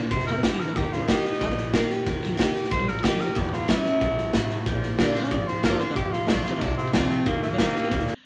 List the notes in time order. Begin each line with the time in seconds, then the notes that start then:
Already playing: D4 F4
0.11 F1 C3 C5, kick, snare
0.19 snare
0.27 A#4, snare
0.43 D3 G4, kick, snare, hi-hat pedal
0.59 A#4, muted upright bass stroke, snare
0.76 D#2 D#3 G4, kick, snare
0.92 F4, snare
1.08 D#3 A#3 D#4 G4, kick, snare, hi-hat pedal
1.25 D#4 G4, muted upright bass stroke, snare
1.33 snare
1.41 A#1 A#2, kick, snare
1.49 snare
1.57 snare
1.73 D#3 A#3 D#4 G4, kick, snare, hi-hat pedal
1.90 D#4 G4, snare
2.06 D#2 D#3, kick, snare
2.23 snare
2.37 D#3 A#3 D#4 G4, kick, snare, hi-hat pedal
2.54 D#4 G4, muted upright bass stroke, snare
2.64 snare
2.71 A#1 A#2 C5, kick, snare
2.88 A#4, snare
3.03 D#3 A#3 D#4 G4, kick, snare, hi-hat pedal
3.19 D#4 G4 A#4, muted upright bass stroke, snare
3.35 E2 B2 G4, kick, snare
3.53 F4, snare
3.68 E2 C#3 E3 G3 C#4 E4, kick, snare, hi-hat pedal
3.85 E2 B2 C#4 E4, muted upright bass stroke, snare
4.01 A#1 E2 G2 B2, kick, snare
4.18 snare
4.33 E2 A2 C#3, kick, snare, hi-hat pedal
4.50 E2 B2, muted upright bass stroke, snare
4.66 A#1 A#2 F3, kick, snare
4.83 snare
4.98 A#2 D3 G3 A#3 D4 F4, kick, snare, hi-hat pedal
5.14 A#2 F3 D4 F4, snare
5.23 snare
5.30 G#1 F2 A#2 F3 D5, kick, snare
5.47 C5, muted upright bass stroke, snare
5.63 G1 A#2 D3 G3 A#3 D4 F4 A#4, kick, snare, hi-hat pedal
5.79 A#2 F3 D4 F4 C5, snare
5.96 F1 F2 C3 G4, kick, snare
6.12 F4, muted upright bass stroke, snare
6.28 A#1 F2 D3 F3 A3 C4 D4 F4, kick, snare, hi-hat pedal
6.44 F2 C3 C4 F4, muted upright bass stroke, snare
6.61 C2 F2 C3 D4, kick, snare
6.77 C4, snare
6.93 D2 F2 D3 F3 G3 A3 C4 F4, kick, snare, hi-hat pedal
7.10 F2 C3 C4, muted upright bass stroke, snare
7.26 D#2 D#3 A#3, kick, snare
7.42 A#3, snare
7.58 D#3 A#3 C4 D#4 G4, kick, snare, hi-hat pedal
7.75 D#3 A#3 D#4 G4, muted upright bass stroke, snare
7.91 D2 A#2 D#3 A#3, kick, snare
7.99 snare
8.07 muted upright bass stroke, snare